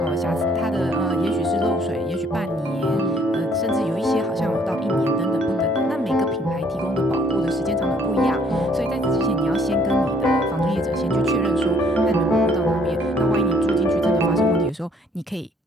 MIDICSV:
0, 0, Header, 1, 5, 480
1, 0, Start_track
1, 0, Tempo, 344828
1, 576, Time_signature, 6, 2, 24, 8
1, 20451, End_track
2, 0, Start_track
2, 0, Title_t, "Grand piano"
2, 0, Program_c, 0, 0
2, 0, Note_on_c, 0, 72, 66
2, 172, Note_off_c, 0, 72, 0
2, 338, Note_on_c, 0, 74, 49
2, 571, Note_on_c, 0, 76, 66
2, 649, Note_off_c, 0, 74, 0
2, 887, Note_off_c, 0, 76, 0
2, 2013, Note_on_c, 0, 77, 66
2, 2253, Note_on_c, 0, 76, 45
2, 2328, Note_off_c, 0, 77, 0
2, 2568, Note_off_c, 0, 76, 0
2, 2722, Note_on_c, 0, 72, 61
2, 3044, Note_off_c, 0, 72, 0
2, 3209, Note_on_c, 0, 74, 44
2, 3429, Note_off_c, 0, 74, 0
2, 3450, Note_on_c, 0, 74, 54
2, 3766, Note_off_c, 0, 74, 0
2, 3929, Note_on_c, 0, 67, 51
2, 4246, Note_off_c, 0, 67, 0
2, 4894, Note_on_c, 0, 76, 58
2, 5128, Note_on_c, 0, 74, 52
2, 5208, Note_off_c, 0, 76, 0
2, 5446, Note_off_c, 0, 74, 0
2, 5611, Note_on_c, 0, 69, 66
2, 5927, Note_off_c, 0, 69, 0
2, 6089, Note_on_c, 0, 72, 50
2, 6332, Note_on_c, 0, 74, 65
2, 6406, Note_off_c, 0, 72, 0
2, 6647, Note_off_c, 0, 74, 0
2, 6815, Note_on_c, 0, 67, 50
2, 7128, Note_off_c, 0, 67, 0
2, 7779, Note_on_c, 0, 76, 68
2, 8010, Note_on_c, 0, 74, 46
2, 8089, Note_off_c, 0, 76, 0
2, 8327, Note_off_c, 0, 74, 0
2, 8497, Note_on_c, 0, 69, 72
2, 8809, Note_off_c, 0, 69, 0
2, 8985, Note_on_c, 0, 72, 52
2, 9223, Note_on_c, 0, 74, 64
2, 9291, Note_off_c, 0, 72, 0
2, 9531, Note_off_c, 0, 74, 0
2, 9699, Note_on_c, 0, 67, 51
2, 10010, Note_off_c, 0, 67, 0
2, 10653, Note_on_c, 0, 76, 60
2, 10895, Note_on_c, 0, 74, 48
2, 10967, Note_off_c, 0, 76, 0
2, 11208, Note_off_c, 0, 74, 0
2, 11373, Note_on_c, 0, 71, 75
2, 11688, Note_off_c, 0, 71, 0
2, 11857, Note_on_c, 0, 72, 52
2, 12085, Note_on_c, 0, 74, 59
2, 12169, Note_off_c, 0, 72, 0
2, 12405, Note_off_c, 0, 74, 0
2, 12572, Note_on_c, 0, 67, 55
2, 12887, Note_off_c, 0, 67, 0
2, 13530, Note_on_c, 0, 76, 69
2, 13780, Note_on_c, 0, 74, 54
2, 13846, Note_off_c, 0, 76, 0
2, 14090, Note_off_c, 0, 74, 0
2, 14251, Note_on_c, 0, 71, 80
2, 14567, Note_off_c, 0, 71, 0
2, 14733, Note_on_c, 0, 72, 58
2, 14951, Note_off_c, 0, 72, 0
2, 14972, Note_on_c, 0, 72, 69
2, 15287, Note_off_c, 0, 72, 0
2, 15461, Note_on_c, 0, 67, 52
2, 15770, Note_off_c, 0, 67, 0
2, 16411, Note_on_c, 0, 74, 79
2, 16654, Note_on_c, 0, 72, 53
2, 16727, Note_off_c, 0, 74, 0
2, 16968, Note_off_c, 0, 72, 0
2, 17128, Note_on_c, 0, 69, 78
2, 17446, Note_off_c, 0, 69, 0
2, 17610, Note_on_c, 0, 71, 58
2, 17843, Note_on_c, 0, 72, 64
2, 17926, Note_off_c, 0, 71, 0
2, 18164, Note_off_c, 0, 72, 0
2, 18325, Note_on_c, 0, 67, 60
2, 18645, Note_off_c, 0, 67, 0
2, 19285, Note_on_c, 0, 74, 73
2, 19540, Note_on_c, 0, 72, 65
2, 19604, Note_off_c, 0, 74, 0
2, 19850, Note_off_c, 0, 72, 0
2, 20010, Note_on_c, 0, 69, 79
2, 20327, Note_off_c, 0, 69, 0
2, 20451, End_track
3, 0, Start_track
3, 0, Title_t, "Marimba"
3, 0, Program_c, 1, 12
3, 97, Note_on_c, 1, 65, 47
3, 409, Note_off_c, 1, 65, 0
3, 813, Note_on_c, 1, 60, 47
3, 1048, Note_on_c, 1, 64, 45
3, 1127, Note_off_c, 1, 60, 0
3, 1288, Note_on_c, 1, 62, 67
3, 1366, Note_off_c, 1, 64, 0
3, 1535, Note_on_c, 1, 64, 51
3, 1606, Note_off_c, 1, 62, 0
3, 1769, Note_on_c, 1, 65, 51
3, 1848, Note_off_c, 1, 64, 0
3, 2086, Note_off_c, 1, 65, 0
3, 2254, Note_on_c, 1, 65, 48
3, 2568, Note_off_c, 1, 65, 0
3, 2977, Note_on_c, 1, 65, 39
3, 3289, Note_off_c, 1, 65, 0
3, 3695, Note_on_c, 1, 60, 49
3, 3934, Note_on_c, 1, 64, 54
3, 4008, Note_off_c, 1, 60, 0
3, 4170, Note_on_c, 1, 62, 61
3, 4248, Note_off_c, 1, 64, 0
3, 4410, Note_on_c, 1, 64, 51
3, 4486, Note_off_c, 1, 62, 0
3, 4651, Note_on_c, 1, 67, 53
3, 4726, Note_off_c, 1, 64, 0
3, 4967, Note_off_c, 1, 67, 0
3, 5136, Note_on_c, 1, 67, 51
3, 5449, Note_off_c, 1, 67, 0
3, 5856, Note_on_c, 1, 67, 46
3, 6169, Note_off_c, 1, 67, 0
3, 6575, Note_on_c, 1, 60, 47
3, 6818, Note_on_c, 1, 64, 55
3, 6888, Note_off_c, 1, 60, 0
3, 7052, Note_on_c, 1, 62, 70
3, 7129, Note_off_c, 1, 64, 0
3, 7292, Note_on_c, 1, 64, 52
3, 7367, Note_off_c, 1, 62, 0
3, 7533, Note_on_c, 1, 67, 53
3, 7607, Note_off_c, 1, 64, 0
3, 7848, Note_off_c, 1, 67, 0
3, 8013, Note_on_c, 1, 67, 54
3, 8328, Note_off_c, 1, 67, 0
3, 8733, Note_on_c, 1, 67, 48
3, 9048, Note_off_c, 1, 67, 0
3, 9456, Note_on_c, 1, 60, 52
3, 9694, Note_on_c, 1, 64, 59
3, 9768, Note_off_c, 1, 60, 0
3, 9934, Note_on_c, 1, 62, 64
3, 10008, Note_off_c, 1, 64, 0
3, 10170, Note_on_c, 1, 64, 55
3, 10248, Note_off_c, 1, 62, 0
3, 10410, Note_on_c, 1, 67, 61
3, 10487, Note_off_c, 1, 64, 0
3, 10726, Note_off_c, 1, 67, 0
3, 10891, Note_on_c, 1, 67, 53
3, 11129, Note_on_c, 1, 62, 58
3, 11207, Note_off_c, 1, 67, 0
3, 11446, Note_off_c, 1, 62, 0
3, 11607, Note_on_c, 1, 67, 44
3, 11926, Note_off_c, 1, 67, 0
3, 12331, Note_on_c, 1, 60, 54
3, 12577, Note_on_c, 1, 64, 53
3, 12647, Note_off_c, 1, 60, 0
3, 12818, Note_on_c, 1, 62, 70
3, 12889, Note_off_c, 1, 64, 0
3, 13062, Note_on_c, 1, 64, 56
3, 13129, Note_off_c, 1, 62, 0
3, 13297, Note_on_c, 1, 67, 65
3, 13371, Note_off_c, 1, 64, 0
3, 13609, Note_off_c, 1, 67, 0
3, 13782, Note_on_c, 1, 67, 55
3, 14024, Note_on_c, 1, 62, 56
3, 14091, Note_off_c, 1, 67, 0
3, 14331, Note_off_c, 1, 62, 0
3, 14507, Note_on_c, 1, 67, 52
3, 14812, Note_off_c, 1, 67, 0
3, 15223, Note_on_c, 1, 60, 54
3, 15460, Note_on_c, 1, 64, 56
3, 15531, Note_off_c, 1, 60, 0
3, 15700, Note_on_c, 1, 62, 75
3, 15770, Note_off_c, 1, 64, 0
3, 15938, Note_on_c, 1, 64, 59
3, 16010, Note_off_c, 1, 62, 0
3, 16177, Note_on_c, 1, 65, 68
3, 16249, Note_off_c, 1, 64, 0
3, 16489, Note_off_c, 1, 65, 0
3, 16654, Note_on_c, 1, 65, 59
3, 16899, Note_on_c, 1, 62, 61
3, 16968, Note_off_c, 1, 65, 0
3, 17210, Note_off_c, 1, 62, 0
3, 17383, Note_on_c, 1, 65, 57
3, 17691, Note_off_c, 1, 65, 0
3, 18100, Note_on_c, 1, 60, 58
3, 18333, Note_on_c, 1, 64, 65
3, 18410, Note_off_c, 1, 60, 0
3, 18576, Note_on_c, 1, 62, 80
3, 18648, Note_off_c, 1, 64, 0
3, 18813, Note_on_c, 1, 64, 61
3, 18888, Note_off_c, 1, 62, 0
3, 19056, Note_on_c, 1, 65, 68
3, 19128, Note_off_c, 1, 64, 0
3, 19369, Note_off_c, 1, 65, 0
3, 19534, Note_on_c, 1, 65, 53
3, 19778, Note_on_c, 1, 62, 73
3, 19848, Note_off_c, 1, 65, 0
3, 20089, Note_off_c, 1, 62, 0
3, 20257, Note_on_c, 1, 65, 50
3, 20451, Note_off_c, 1, 65, 0
3, 20451, End_track
4, 0, Start_track
4, 0, Title_t, "Bass clarinet"
4, 0, Program_c, 2, 71
4, 333, Note_on_c, 2, 52, 58
4, 515, Note_off_c, 2, 52, 0
4, 1057, Note_on_c, 2, 48, 47
4, 1237, Note_off_c, 2, 48, 0
4, 2259, Note_on_c, 2, 60, 52
4, 2438, Note_off_c, 2, 60, 0
4, 3221, Note_on_c, 2, 52, 53
4, 3400, Note_off_c, 2, 52, 0
4, 3935, Note_on_c, 2, 48, 53
4, 4116, Note_off_c, 2, 48, 0
4, 5134, Note_on_c, 2, 60, 53
4, 5315, Note_off_c, 2, 60, 0
4, 5619, Note_on_c, 2, 60, 67
4, 5799, Note_off_c, 2, 60, 0
4, 6095, Note_on_c, 2, 52, 56
4, 6276, Note_off_c, 2, 52, 0
4, 6821, Note_on_c, 2, 48, 52
4, 7000, Note_off_c, 2, 48, 0
4, 8017, Note_on_c, 2, 60, 59
4, 8197, Note_off_c, 2, 60, 0
4, 8487, Note_on_c, 2, 60, 71
4, 8671, Note_off_c, 2, 60, 0
4, 8964, Note_on_c, 2, 52, 61
4, 9149, Note_off_c, 2, 52, 0
4, 9692, Note_on_c, 2, 48, 51
4, 9874, Note_off_c, 2, 48, 0
4, 10892, Note_on_c, 2, 60, 56
4, 11074, Note_off_c, 2, 60, 0
4, 11368, Note_on_c, 2, 60, 75
4, 11551, Note_off_c, 2, 60, 0
4, 11843, Note_on_c, 2, 52, 59
4, 12028, Note_off_c, 2, 52, 0
4, 12573, Note_on_c, 2, 48, 61
4, 12755, Note_off_c, 2, 48, 0
4, 13783, Note_on_c, 2, 60, 63
4, 13960, Note_off_c, 2, 60, 0
4, 14256, Note_on_c, 2, 60, 80
4, 14436, Note_off_c, 2, 60, 0
4, 14730, Note_on_c, 2, 52, 70
4, 14913, Note_off_c, 2, 52, 0
4, 15453, Note_on_c, 2, 48, 57
4, 15634, Note_off_c, 2, 48, 0
4, 16655, Note_on_c, 2, 57, 63
4, 16836, Note_off_c, 2, 57, 0
4, 16891, Note_on_c, 2, 52, 56
4, 17073, Note_off_c, 2, 52, 0
4, 17135, Note_on_c, 2, 57, 79
4, 17316, Note_off_c, 2, 57, 0
4, 17615, Note_on_c, 2, 52, 67
4, 17796, Note_off_c, 2, 52, 0
4, 18337, Note_on_c, 2, 48, 65
4, 18517, Note_off_c, 2, 48, 0
4, 19534, Note_on_c, 2, 57, 64
4, 19715, Note_off_c, 2, 57, 0
4, 19774, Note_on_c, 2, 52, 58
4, 19955, Note_off_c, 2, 52, 0
4, 20011, Note_on_c, 2, 57, 76
4, 20193, Note_off_c, 2, 57, 0
4, 20451, End_track
5, 0, Start_track
5, 0, Title_t, "Bassoon"
5, 0, Program_c, 3, 70
5, 0, Note_on_c, 3, 41, 60
5, 3309, Note_off_c, 3, 41, 0
5, 3460, Note_on_c, 3, 45, 56
5, 9067, Note_off_c, 3, 45, 0
5, 9217, Note_on_c, 3, 36, 55
5, 14825, Note_off_c, 3, 36, 0
5, 14972, Note_on_c, 3, 38, 66
5, 20451, Note_off_c, 3, 38, 0
5, 20451, End_track
0, 0, End_of_file